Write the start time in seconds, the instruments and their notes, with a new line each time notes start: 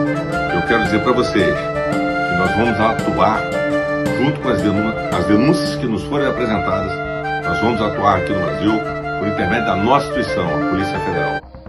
Already playing: hurdy-gurdy D3
0.04 lute C3, shawm C5, recorder C5
0.13 lute E3, shawm E5, recorder E5
0.29 lute F3, recorder F5, riq
0.33 shawm F5
0.49 lute G3, recorder G5, shawm G5, riq
0.66 lute G3, recorder G5, shawm G5, riq
0.85 lute F3, shawm F5, recorder F5, riq
1.03 riq
1.12 lute E3, shawm E5, recorder E5
1.20 lute E3, recorder E5, shawm E5
1.38 recorder D5, shawm D5, riq
1.55 lute E3, recorder E5, shawm E5, riq
1.75 lute D3, recorder D5, riq
1.91 hurdy-gurdy D3, lute F3, recorder F5, shawm F5, riq
2.10 riq
2.45 lute G3, recorder G5, shawm G5, riq
2.62 lute G3, shawm G5, recorder G5, riq
2.70 recorder F5
2.75 lute G3, shawm G5
2.80 recorder G5, riq
2.92 recorder F5
2.99 lute E3, shawm E5, recorder E5, riq
3.16 lute E3, riq
3.34 lute F3, recorder F5, shawm F5
3.52 lute D3, recorder D5, riq
3.70 lute D3, shawm D5, recorder D5, riq
3.88 riq
4.05 lute C3, shawm C5, recorder C5, riq
4.41 lute D3, shawm D5, recorder D5
4.59 lute E3, recorder E5, riq
4.75 lute F3, shawm F5, recorder F5, riq
4.93 lute F3, shawm F5
4.97 recorder F5
5.04 lute E3, shawm E5, recorder E5
5.12 lute D3, shawm D5, riq
5.16 recorder D5
5.48 riq
5.65 riq
6.01 riq
6.17 hurdy-gurdy D3, recorder D5, shawm D5
6.34 recorder E5, shawm E5
6.52 recorder F5, shawm F5
6.70 recorder E5, shawm E5
6.87 recorder F5, shawm F5
7.04 recorder E5
7.23 recorder G5, shawm G5
7.41 shawm F5, recorder F5
7.77 recorder E5, shawm E5
7.94 recorder D5, shawm D5
8.12 recorder C5, shawm C5
8.30 recorder D5, shawm D5
8.48 recorder E5, shawm E5
8.67 recorder F5, shawm F5
8.84 recorder E5, shawm E5
8.88 recorder F5
8.94 recorder E5, shawm E5
9.03 recorder F5, shawm F5
9.21 shawm E5, recorder E5
9.38 recorder G5, shawm G5
9.57 shawm F5, recorder F5
9.92 recorder E5, shawm E5
10.10 recorder D5, shawm D5
10.27 shawm C5, recorder C5
10.44 lute D3, hurdy-gurdy D3, recorder D5, shawm D5
10.61 lute F3, recorder F5
10.79 lute G3, recorder G5, shawm G5
10.95 lute A3, recorder A5, shawm A5
11.13 recorder G5
11.17 lute G3, shawm G5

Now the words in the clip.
Eu quero dizer para vocês que nós vamos atuar junto com as, as denúncias que nos forem apresentadas. Nós vamos atuar aqui no Brasil por intermédio da nossa instituição, a Polícia Federal.